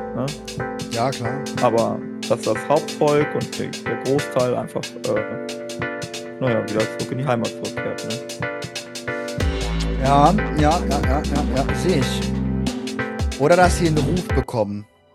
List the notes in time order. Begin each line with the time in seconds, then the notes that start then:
Already playing: A3 C4 G4 A4 B4, impact
0.28 closed hi-hat
0.48 closed hi-hat
0.60 C4 G4 A4 B4
0.79 closed hi-hat
0.93 closed hi-hat
1.12 closed hi-hat
1.25 C4 G4 A4 B4
1.46 closed hi-hat
1.57 C4 G4 A4 B4, closed hi-hat
1.78 closed hi-hat
2.23 closed hi-hat
2.43 closed hi-hat
2.55 C4 G4 A4 B4
2.76 closed hi-hat
2.88 closed hi-hat
3.08 closed hi-hat
3.21 C4 G4 A4 B4
3.41 closed hi-hat
3.53 closed hi-hat
3.73 closed hi-hat
3.86 C4 G4 A4 B4
4.05 closed hi-hat
4.18 B3 D4 F4 A4 B4 D5, closed hi-hat
4.39 closed hi-hat
4.83 closed hi-hat
5.04 closed hi-hat
5.16 D4 F4 A4 B4
5.49 closed hi-hat
5.69 closed hi-hat
5.82 D4 F4 A4 B4
6.02 closed hi-hat
6.14 closed hi-hat
6.47 D4 F4 A4 B4
6.68 closed hi-hat
6.80 D4 F4 A4 B4, closed hi-hat
6.99 closed hi-hat
7.45 closed hi-hat
7.65 closed hi-hat
7.77 D4 F4 A4 B4
7.98 closed hi-hat
8.10 closed hi-hat
8.29 closed hi-hat
8.42 D4 F4 A4 B4
8.62 closed hi-hat
8.76 closed hi-hat
8.95 closed hi-hat
9.08 D4 F4 A4 B4
9.28 closed hi-hat
9.40 A1 A3 C4 G4 A4 B4, kick, closed hi-hat, crash
9.61 closed hi-hat
9.72 cross-stick
9.82 cross-stick
9.93 cross-stick
9.99 cross-stick
10.05 A1, snare, closed hi-hat
10.26 closed hi-hat
10.38 A1 C4 G4 A4 B4
10.59 A1, kick
10.71 C2, closed hi-hat
10.91 closed hi-hat
11.03 C4 G4 A4 B4, kick
11.24 C2, closed hi-hat
11.35 snare, closed hi-hat
11.56 A1, closed hi-hat
11.69 C2 C4 G4 A4 B4
11.89 closed hi-hat
12.01 C4 G4 A4 B4, closed hi-hat
12.22 closed hi-hat
12.34 cross-stick
12.67 snare, closed hi-hat
12.87 closed hi-hat
12.99 C4 G4 A4 B4, cross-stick
13.19 kick, closed hi-hat
13.32 closed hi-hat
13.52 closed hi-hat
13.64 G1 C4 G4 A4 B4, kick
13.85 closed hi-hat
13.97 snare, closed hi-hat
14.17 closed hi-hat
14.29 C4 G4 A4 B4, kick